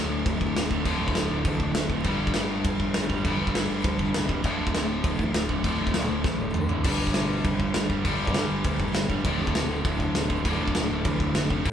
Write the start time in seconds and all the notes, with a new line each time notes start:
Already playing: D1 D2 A2 D3
0.26 D1, kick, crash
0.41 D1, kick
0.55 D1, snare, crash
0.69 D1 D2 A2 D3, kick
0.84 D1 D2 A2 D3, kick, crash
1.00 D1
1.08 kick
1.15 D1, snare, crash
1.30 D1
1.45 A1, kick, crash
1.60 D1, kick
1.75 D1, snare, crash
1.89 D2 A2 D3, kick
2.04 G1 G2 D3 G3, kick, crash
2.20 G1
2.27 kick
2.34 G1, snare, crash
2.64 G1, kick, crash
2.80 G1, kick
2.94 G1, snare, crash
3.09 G1 G2 D3 G3, kick
3.24 G1 G2 D3 G3, kick, crash
3.40 G1
3.47 kick
3.55 G1, snare, crash
3.70 G1
3.84 D2, kick, crash
3.99 G1, kick
4.14 C1, snare, crash
4.28 G2 D3 G3, kick
4.43 D1 D2 A2 D3, kick, crash
4.59 D1
4.67 kick
4.74 D1, snare, crash
5.04 D1, kick, crash
5.19 D1, kick
5.33 D1, snare, crash
5.48 D1 D2 A2 D3, kick
5.63 D1 D2 A2 D3, kick, crash
5.79 D1
5.87 kick
5.94 D1, snare, crash
6.09 D1
6.24 A1, kick, snare
6.40 D1
6.54 D1, mid tom
6.69 A2 D3, floor tom
6.73 D2
6.84 G1 G2 D3 G3, kick, crash
7.00 G1
7.07 kick
7.14 G1, snare, crash
7.44 G1, kick, crash
7.60 G1, kick
7.74 G1, snare, crash
7.89 G1 G2 D3 G3, kick
8.04 G1 G2 D3 G3, kick, crash
8.19 G1
8.27 kick
8.34 G1, snare, crash
8.50 G1
8.64 D2, kick, crash
8.80 G1, kick
8.94 G1, snare, crash
9.09 G2 D3 G3, kick
9.24 D1 D2 A2 D3, kick, crash
9.39 D1
9.47 kick
9.54 D1, snare, crash
9.85 D1, kick, crash
10.00 D1, kick
10.15 D1, snare, crash
10.29 D1 A2 D3, kick
10.33 D2
10.44 D1 D2 A2 D3, kick, crash
10.60 D1
10.68 kick
10.75 D1, snare, crash
10.89 D1
11.05 A1, kick, crash
11.20 D1, kick
11.35 F1, snare, crash
11.49 D2 A2 D3, kick
11.64 G1 G2 D3, kick, crash